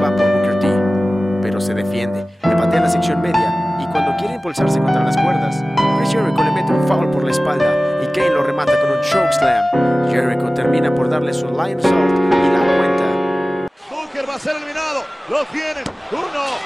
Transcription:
0.00 0.62 G2 medium
0.00 0.63 F#3 soft
0.00 0.63 B3 soft
0.00 0.16 D5 medium
0.19 1.81 D5 medium
0.63 0.91 G2 soft
0.63 0.91 F#3 soft
0.63 0.91 B3 soft
2.44 4.23 F2 medium
2.44 4.23 E3 soft
2.44 4.24 A3 medium
2.44 2.76 E5 medium
2.73 3.31 F5 medium
3.34 3.98 A5 medium
3.95 4.53 G5 medium
4.57 5.45 C3 soft
4.57 5.45 D#3 soft
4.57 5.45 G3 medium
4.88 5.19 F#5 medium
5.17 5.80 G5 medium
5.77 6.06 C3 soft
5.77 6.06 D#3 soft
5.77 6.06 G3 medium
5.77 6.41 B5 loud
6.38 6.95 A5 medium
6.69 7.11 D3 medium
6.69 7.11 F#3 medium
6.69 7.11 C4 medium
7.30 7.58 C5 medium
7.60 8.17 D5 medium
8.20 8.64 C5 medium
8.67 9.13 D5 loud
9.12 9.43 E5 loud
9.42 11.20 F5 medium
9.73 10.14 C#3 medium
9.73 10.14 F3 medium
9.73 10.15 B3 medium
10.63 10.91 C#3 soft
10.63 10.91 F3 soft
10.63 10.92 B3 medium
11.84 12.24 F#3 medium
11.84 12.24 C#4 medium
11.84 12.24 F4 medium
11.84 12.24 G#4 medium
11.84 12.24 A#4 medium
12.31 12.57 F#3 medium
12.31 12.57 C#4 medium
12.31 12.57 F4 medium
12.31 12.57 G#4 medium
12.31 12.57 A#4 loud
12.60 13.63 F#3 medium
12.60 13.63 C#4 medium
12.60 13.63 F4 medium
12.60 13.63 G#4 medium
12.60 12.68 C5 medium
12.68 13.67 C#5 medium

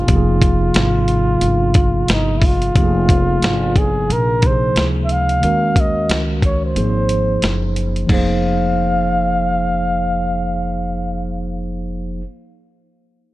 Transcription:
0.00 2.10 F4 medium
0.07 0.72 F1 medium
0.07 2.70 C3 medium
0.07 2.71 F3 medium
0.07 2.71 A#3 medium
0.07 2.72 D#4 medium
0.07 0.17 G4 medium
0.07 kick loud
0.07 closed hi-hat medium
0.16 2.75 G#4 medium
0.42 kick medium
0.42 closed hi-hat medium
0.74 1.39 G#1 medium
0.74 snare loud
0.74 closed hi-hat medium
1.08 closed hi-hat medium
1.41 2.05 G1 medium
1.41 closed hi-hat medium
1.74 kick medium
1.74 closed hi-hat medium
2.08 2.72 G1 medium
2.08 2.39 D#4 medium
2.08 snare loud
2.08 closed hi-hat medium
2.38 2.47 E4 medium
2.38 kick medium
2.42 3.79 F4 medium
2.42 open hi-hat soft
2.62 closed hi-hat soft
2.74 3.39 F1 medium
2.74 4.38 C3 medium
2.74 4.38 F3 medium
2.74 4.39 A#3 medium
2.74 4.39 D#4 medium
2.74 2.84 G4 medium
2.74 kick loud
2.74 closed hi-hat medium
2.84 4.43 G#4 medium
3.09 kick medium
3.09 closed hi-hat medium
3.42 4.06 G1 medium
3.42 snare loud
3.42 closed hi-hat medium
3.76 4.14 G#4 medium
3.76 kick medium
3.76 closed hi-hat medium
4.10 4.73 A#1 loud
4.10 4.48 A#4 medium
4.10 closed hi-hat medium
4.42 5.42 C3 soft
4.42 5.42 F3 soft
4.42 5.42 A#3 soft
4.42 5.43 D#4 soft
4.42 4.50 G4 soft
4.42 kick medium
4.42 closed hi-hat medium
4.47 5.46 G#4 soft
4.47 4.87 C5 loud
4.76 5.39 C#2 medium
4.76 snare loud
4.76 closed hi-hat medium
5.04 5.13 E5 medium
5.09 5.82 F5 loud
5.09 closed hi-hat medium
5.29 closed hi-hat soft
5.41 6.06 D#2 medium
5.41 6.72 D#3 medium
5.41 6.73 G#3 medium
5.41 6.73 C#4 medium
5.41 6.74 F#4 medium
5.41 6.74 A#4 medium
5.41 closed hi-hat medium
5.76 kick medium
5.76 closed hi-hat medium
5.80 6.18 D#5 medium
6.09 6.72 C#2 medium
6.09 snare loud
6.09 closed hi-hat medium
6.42 6.62 C#5 medium
6.42 kick medium
6.42 closed hi-hat medium
6.65 7.73 C5 medium
6.76 7.39 G#1 medium
6.76 8.05 F3 medium
6.76 8.07 A#3 medium
6.76 8.07 D#4 medium
6.76 8.07 G#4 medium
6.76 8.07 C5 medium
6.76 closed hi-hat medium
7.09 closed hi-hat medium
7.42 8.06 F#1 medium
7.42 snare loud
7.42 closed hi-hat medium
7.76 closed hi-hat medium
7.96 closed hi-hat soft
8.07 12.22 F1 medium
8.07 12.20 F3 medium
8.07 12.21 A#3 medium
8.07 12.22 D#4 medium
8.07 11.52 F5 medium
8.07 kick medium
8.07 crash medium
8.12 12.23 G#4 medium
8.12 12.24 C5 medium

